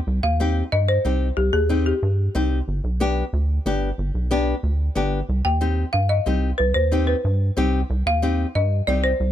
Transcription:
0.07 C2
0.23 D#2 F5
0.40 C4 D#4 G4
0.72 G2 D#5
0.89 C5
1.05 C2 C4 D#4 G4
1.37 C2 G4
1.53 D#2 G#4
1.69 C4 D#4 G4
1.86 G4
2.03 G2
2.35 C2 C4 D#4 G4
2.68 G1
2.84 B1
3.00 B3 D4 G4
3.33 D2
3.66 G1 B3 D4 G4
3.98 G1
4.15 B1
4.31 B3 D4 G4
4.63 D2
4.95 G1 B3 D4 G4
5.29 C2
5.45 D#2 G5
5.61 C4 D#4 G4
5.93 G2 F5
6.09 D#5
6.26 C2 C4 D#4 G4
6.58 C2 B4
6.74 D#2 C5
6.92 C4 D#4 G4
7.07 B4
7.25 G2
7.57 C2 C4 D#4 G4
7.90 C2
8.06 D#2 F5
8.22 C4 D#4 G4
8.55 G2 D#5
8.87 C2 C4 D#4 G4 D5
9.04 C5
9.20 C2

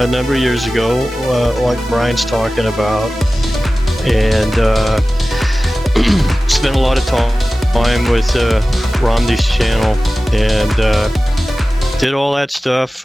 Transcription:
Already playing: A1 C3 E3 A3 B3 E4
0.01 G4 E5
0.12 A4
0.23 A4 B4
0.34 B4 E5
0.45 A4
0.56 E4 G5
0.67 G4 A4
0.78 A4
0.89 G4 E5
1.00 A4 E5
1.12 A4 B4
1.23 B4 D5
1.33 A4 E5
1.45 A1 E4 B4
1.56 E4 A5
1.67 E4 A4
1.78 G4 B4
1.89 E4
2.00 E4 C5
2.11 B4
2.22 E4
2.33 G4 E5
2.44 E4 A5
2.55 E4 A5
2.66 E4 G4
2.77 E4 E5
2.88 E4 C5
2.99 E4
3.10 E4 C5
3.21 E4 B4 D5, kick, closed hi-hat, crash, tambourine, impact
3.32 E1 E4, closed hi-hat, tambourine
3.43 E1 E4, open hi-hat, tambourine
3.54 E1 D4 B4 D5, closed hi-hat, tambourine
3.65 E4, kick, clap, closed hi-hat, tambourine
3.76 E4 F#4, closed hi-hat, tambourine
3.87 E2 F#4 B4 D5, open hi-hat, tambourine
3.98 E1 E4, closed hi-hat, tambourine
4.09 B3 D5 F#5, kick, closed hi-hat, tambourine
4.20 E1 D4 E4, closed hi-hat, tambourine
4.31 E2 E4, open hi-hat, tambourine
4.42 E1 D4 B4 D5, closed hi-hat, tambourine
4.53 E4 B4, kick, clap, closed hi-hat, tambourine
4.64 E4 F#4, closed hi-hat
4.76 E1 E4 F#4 C5, open hi-hat, tambourine
4.87 E1 E4 B4, closed hi-hat, tambourine
4.98 B3 G4 B4, kick, closed hi-hat, tambourine
5.09 E1 E4 E5, closed hi-hat, tambourine
5.20 E1 E4, open hi-hat, tambourine
5.31 E1 D4 G4 B4, closed hi-hat, tambourine
5.42 E4, kick, clap, closed hi-hat, tambourine
5.53 E4 G4, closed hi-hat, tambourine
5.64 E2 F#4 G4 B4, open hi-hat, tambourine
5.75 E1 E4, closed hi-hat, tambourine
5.86 B4 D5, kick, closed hi-hat, tambourine
5.97 E1 E4 E5, closed hi-hat, tambourine
6.08 E2 E4 E5, kick, clap, open hi-hat, tambourine
6.19 E1 D4 G4 B4, closed hi-hat, tambourine
6.30 E4 B4, kick, clap, closed hi-hat, tambourine
6.41 E4 G4, closed hi-hat
6.52 E1 F#4 A4, open hi-hat, tambourine
6.63 E1 E4 G4, closed hi-hat, tambourine
6.74 B3 B4 E5, kick, closed hi-hat, tambourine
6.85 B1 B3 F#4, closed hi-hat, tambourine
6.96 B1 B3 F#4, open hi-hat, tambourine
7.07 B1 A3 B4 E5, closed hi-hat, tambourine
7.18 B3 F#4, kick, clap, closed hi-hat, tambourine
7.29 B3 F#4, closed hi-hat, tambourine
7.40 F#1 B3 B4 E5, open hi-hat, tambourine
7.51 B1 F#4, closed hi-hat, tambourine
7.62 F#3 D5 F#5, kick, closed hi-hat, tambourine
7.73 B1 A3 F#4, closed hi-hat, tambourine
7.84 F#1 B3 F#4, open hi-hat, tambourine
7.95 B1 A3 B4 E5, closed hi-hat, tambourine
8.06 F#4, kick, clap, closed hi-hat, tambourine
8.17 B3 F#4, closed hi-hat
8.29 B1 B3 B4 D5, open hi-hat, tambourine
8.40 B1 F#4, closed hi-hat, tambourine
8.51 F#3 B4 E5, kick, closed hi-hat, tambourine
8.62 B1 F#4 B4, closed hi-hat, tambourine
8.73 B1 B3 F#4, open hi-hat, tambourine
8.83 B1 A3 B4 E5, closed hi-hat, tambourine
8.94 F#4, kick, clap, closed hi-hat, tambourine
9.06 D4 F#4, closed hi-hat, tambourine
9.17 F#1 B3 B4 E5, open hi-hat, tambourine
9.28 B1 F#4, closed hi-hat, tambourine
9.39 F#4 B4 D5, kick, closed hi-hat, tambourine
9.50 B1 F#4 B4, closed hi-hat, tambourine
9.61 B1 F#4 B4, kick, clap, open hi-hat, tambourine
9.72 F#1 A3 D4 B4, closed hi-hat, tambourine
9.83 F#4, kick, clap, closed hi-hat, tambourine
9.94 D4 F#4, closed hi-hat
10.05 A1 D4 B4, open hi-hat, tambourine
10.16 B1 D4 F#4, closed hi-hat, tambourine
10.27 D3 E3 G3 B3 E4 B4 D5, kick, closed hi-hat, tambourine
10.38 E1 E4, closed hi-hat, tambourine
10.49 E1 E4, open hi-hat, tambourine
10.60 E1 D4 B4 D5, closed hi-hat, tambourine
10.71 E4, kick, clap, closed hi-hat, tambourine
10.82 E4 F#4, closed hi-hat, tambourine
10.93 E2 F#4 B4 D5, open hi-hat, tambourine
11.04 E1 E4, closed hi-hat, tambourine
11.15 B3 D5 F#5, kick, closed hi-hat, tambourine
11.26 E1 D4 E4, closed hi-hat, tambourine
11.37 E2 E4, open hi-hat, tambourine
11.48 E1 D4 B4 D5, closed hi-hat, tambourine
11.59 E4 B4, kick, clap, closed hi-hat, tambourine
11.70 E4 F#4, closed hi-hat
11.81 E1 E4 F#4 C5, open hi-hat, tambourine
11.92 E1 E4 B4, closed hi-hat, tambourine

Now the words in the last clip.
a number of years ago, uh, like Brian's talking about, and spent a lot of time with Romney's channel and. Did all that stuff.